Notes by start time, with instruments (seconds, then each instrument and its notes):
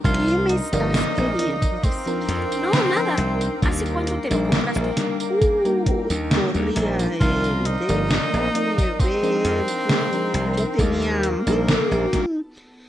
0.04 slap bass C2, fm electric piano F3 C4 D4 D#4 A#4, tenor saxophone F4, analog synth pad A#4 F5 A#5 D6, kick, closed hi-hat, tambourine
0.28 closed hi-hat, tambourine
0.49 tenor saxophone D#4, closed hi-hat
0.72 slap bass G1, fm electric piano F3 C4 D#4 A#4 D5, closed hi-hat, tambourine
0.94 snare, closed hi-hat, tambourine
1.17 slap bass A#1, closed hi-hat, tambourine
1.38 fm electric piano F3 C4 D#4 A#4 D5, closed hi-hat
1.62 kick, closed hi-hat, tambourine
1.83 tenor saxophone C4, kick, closed hi-hat, tambourine
2.06 fm electric piano F3 C4 D4 D#4 A#4, closed hi-hat, tambourine
2.29 slap bass F2, closed hi-hat
2.52 closed hi-hat, tambourine
2.73 snare, closed hi-hat, tambourine
2.95 fm electric piano F3 C4 D4 D#4 A#4, closed hi-hat, tambourine
3.18 slap bass C2, closed hi-hat
3.41 closed hi-hat, tambourine
3.61 slap bass D#2, fm electric piano G3 A#3 D4 D#4 A#4, tenor saxophone A#3, analog synth pad A#4 G5 D6, kick, closed hi-hat, tambourine
3.86 closed hi-hat, tambourine
4.07 closed hi-hat
4.30 slap bass A#1, fm electric piano G3 A#3 D4 D#4 A#4, closed hi-hat, tambourine
4.52 snare, closed hi-hat, tambourine
4.75 slap bass A#1, closed hi-hat, tambourine
4.96 fm electric piano G3 A#3 D4 D#4 A#4, snare, closed hi-hat
5.20 closed hi-hat, tambourine
5.41 kick, closed hi-hat, tambourine
5.64 fm electric piano G3 A#3 D4 D#4 A#4, closed hi-hat, tambourine
5.86 kick, closed hi-hat
6.10 slap bass D#2, closed hi-hat, tambourine
6.31 snare, closed hi-hat, tambourine
6.54 slap bass D#2, fm electric piano G3 A#3 D4 D#4 A#4, closed hi-hat, tambourine
6.76 slap bass A#1, closed hi-hat
6.99 closed hi-hat, tambourine
7.20 slap bass C2, fm electric piano F3 C4 D4 D#4 A#4, tenor saxophone F4, analog synth pad F5, kick, closed hi-hat, tambourine
7.44 closed hi-hat, tambourine
7.65 tenor saxophone D#4, closed hi-hat
7.88 slap bass G1, fm electric piano F3 C4 D#4 A#4 D5, closed hi-hat, tambourine
8.11 snare, closed hi-hat, tambourine
8.33 slap bass A#1, closed hi-hat, tambourine
8.54 fm electric piano F3 C4 D#4 A#4 D5, closed hi-hat
8.78 kick, closed hi-hat, tambourine
9.00 tenor saxophone C4, analog synth pad C6, kick, closed hi-hat, tambourine
9.22 fm electric piano F3 C4 D4 D#4 A#4, closed hi-hat, tambourine
9.45 slap bass F2, closed hi-hat
9.68 closed hi-hat, tambourine
9.89 snare, closed hi-hat, tambourine
10.12 fm electric piano F3 C4 D4 D#4 A#4, closed hi-hat, tambourine
10.34 slap bass C2, closed hi-hat
10.57 closed hi-hat, tambourine
10.78 slap bass D#2, fm electric piano G3 A#3 D4 D#4 A#4, tenor saxophone A#3, analog synth pad G5 D6, kick, closed hi-hat, tambourine
11.02 closed hi-hat, tambourine
11.23 closed hi-hat
11.46 slap bass A#1, fm electric piano G3 A#3 D4 D#4 A#4, closed hi-hat, tambourine
11.68 snare, closed hi-hat, tambourine
11.91 slap bass A#1, closed hi-hat, tambourine
12.12 fm electric piano G3 A#3 D4 D#4 A#4, kick, snare, closed hi-hat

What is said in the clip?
¿Qué me estás queriendo decir? No, nada. ¿Hace cuánto te lo compraste? Uy, corría él. Déjame ver. Yo, yo tenía. mm,